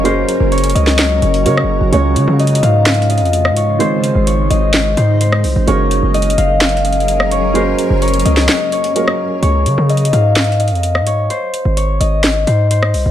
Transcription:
<<
  \new Staff \with { instrumentName = "Harp" } { \time 4/4 \key des \major \tempo 4 = 128 c''4 des''8 ees''4 des''8 des''4 | des''4 ees''8 f''4 ees''4 des''8 | c''4 des''8 ees''4 c''8 c''4 | des''4 ees''8 f''4 ees''4 des''8 |
c''4 des''8 ees''4 des''8 des''4 | des''4 ees''8 f''4 ees''4 des''8 | c''4 des''8 ees''4 c''8 c''4 | }
  \new Staff \with { instrumentName = "Ambient pad" } { \time 4/4 \key des \major << { <ges ges' bes'>1 | <des f'>1 | ees'1 | <ges aes' bes'>1~ |
<ges aes' bes'>1 | r1 | r1 | } \\ { des'1 | aes1~ | aes1 | des'1~ |
des'1 | r1 | r1 | } >> }
  \new Staff \with { instrumentName = "Felt piano" } { \time 4/4 \key des \major <ges bes des' aes' bes'>2. <ges bes des' aes' bes'>4 | <des aes des' f' des''>1 | <ees aes c' aes' c''>1 | <ges bes des' aes' bes'>1 |
<ges bes des' aes' bes'>2. <ges bes des' aes' bes'>4 | r1 | r1 | }
  \new Staff \with { instrumentName = "808-style bass" } { \clef bass \time 4/4 \key des \major ges,,8 r16 ges,,8. des,4 ges,,8 des16. ges,,16. ges,,16 | des,8 des16 des8. aes,4~ aes,16 f,8~ f,32 aes,8~ aes,32 | r8. aes,,8. aes,,4 aes,4 c,16 aes,,16 | ges,,8. ges,,8. ges,,2~ ges,,8~ |
ges,,8 r16 ges,,8. des,8 r2 | des,8 des16 des8. aes,4~ aes,16 f,8~ f,32 aes,8~ aes,32 | r8. aes,,8. aes,,4 aes,4 c,16 aes,,16 | }
  \new DrumStaff \with { instrumentName = "Drums" } \drummode { \time 4/4 hh8 hh8 hh32 hh32 hh32 hh32 hh16 sn16 <hc hh sn>8 hh16 hh16 hh16 ss8. | hh8 hh8 \tuplet 3/2 { hh16 hh16 hh16 hh16 r16 r16 <hc hh sn>16 hh16 hh16 hh16 hh16 hh16 } hh16 ss16 hh8 | hh8 hh8 hh8 hh8 <hc hh sn>8 hh8 hh16 ss16 hho8 | hh8 hh8 \tuplet 3/2 { hh16 hh16 hh16 hh16 r16 r16 <hc hh sn>16 hh16 hh16 hh16 hh16 hh16 } hh16 ss16 hh8 |
hh8 hh8 hh32 hh32 hh32 hh32 hh16 sn16 <hc hh sn>8 hh16 hh16 hh16 ss8. | hh8 hh8 \tuplet 3/2 { hh16 hh16 hh16 hh16 r16 r16 <hc hh sn>16 hh16 hh16 hh16 hh16 hh16 } hh16 ss16 hh8 | hh8 hh8 hh8 hh8 <hc hh sn>8 hh8 hh16 ss16 hho8 | }
>>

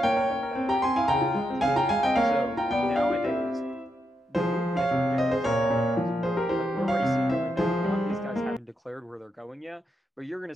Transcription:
<<
  \new Staff \with { instrumentName = "Grand piano" } { \time 2/4 \key f \minor \tempo 4 = 113 <des'' g''>4~ <des'' g''>16 <g'' bes''>16 <aes'' c'''>16 <f'' aes''>16 | <g'' bes''>4 <f'' aes''>16 <g'' bes''>16 <f'' aes''>16 <ees'' g''>16 | <des'' f''>8. <g'' bes''>16 <d'' g''>8 <d'' f''>8 | <c'' e''>4 r4 |
<aes' c''>8. <des'' f''>8. <c'' ees''>16 <aes' c''>16 | <bes' des''>4. <aes' c''>16 <g' bes'>16 | <g' c''>8. <des'' f''>8. <c'' e''>8 | <aes' c''>2 | }
  \new Staff \with { instrumentName = "Grand piano" } { \time 2/4 \key f \minor bes16 bes'16 des'16 bes'16 c'16 g'16 c'16 e'16 | des16 f'16 aes16 c'16 des16 f'16 aes16 c'16 | bes16 bes'16 des'16 f'16 b16 g'16 d'16 f'16 | <c' e' g'>4 r4 |
f4 c4 | bes,8 bes,8 f4 | e8 g8 c8 e8 | f8 g8 aes8 bes8 | }
>>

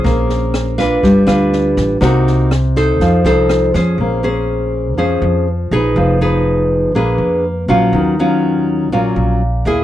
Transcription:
<<
  \new Staff \with { instrumentName = "Nylon-string guitar" } { \time 4/4 \key bes \minor \tempo 4 = 122 << { <des' aes' c''>4. <d' f' ces''>4 <d' f' b'>4. | <bes ees' ges'>4 r8 <ees' a' c''>4 <ees' a' c''>4 <des' aes' c''>8~ | <des' aes' c''>8 <des' aes' c''>4. <des' aes' c''>4 r8 <ees' aes' ces''>8~ | <ees' aes' ces''>8 <ees' aes' ces''>4. <d' aes' ces''>4 r8 <ges des' f'>8~ |
<ges des' f'>8 <ges des' f'>4. <ges des' f'>4 r8 <bes e' aes'>8 | } \\ { bes2 g2 | c2 f2 | bes2 f2 | f2 bes2 |
ees2 bes,2 | } >> }
  \new Staff \with { instrumentName = "Upright bass" } { \clef bass \time 4/4 \key bes \minor bes,,2 g,,8 d,4 a,,8 | c,2 f,8 c,4 f,8 | bes,,2 f,8 f,4 bes,,8 | f,,2 bes,,8 f,4 bes,,8 |
ees,2 bes,,8 bes,,4 ees,8 | }
  \new DrumStaff \with { instrumentName = "Drums" } \drummode { \time 4/4 <bd sn>8 sn8 <ss sn>8 <bd sn>8 <bd sn>8 <ss sn>8 sn8 <bd sn>8 | <bd ss sn>8 sn8 <ss sn>8 <bd sn>8 <bd sn>8 sn8 <ss sn>8 <bd sn>8 | r4 r4 r4 r4 | r4 r4 r4 r4 |
r4 r4 r4 r4 | }
>>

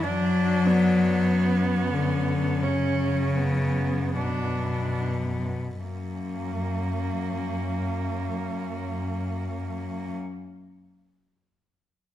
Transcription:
<<
  \new Staff \with { instrumentName = "Cello" } { \time 4/4 \key b \dorian \tempo 4 = 38 d'4 cis'2 b4 | cis'1 | }
  \new Staff \with { instrumentName = "Cello" } { \time 4/4 \key b \dorian d'8 b4. cis'8 b8 d'8 r8 | ais1 | }
  \new Staff \with { instrumentName = "Cello" } { \clef bass \time 4/4 \key b \dorian fis4. d8 cis4 b,4 | fis,1 | }
  \new Staff \with { instrumentName = "Cello" } { \clef bass \time 4/4 \key b \dorian fis,1 | fis,1 | }
>>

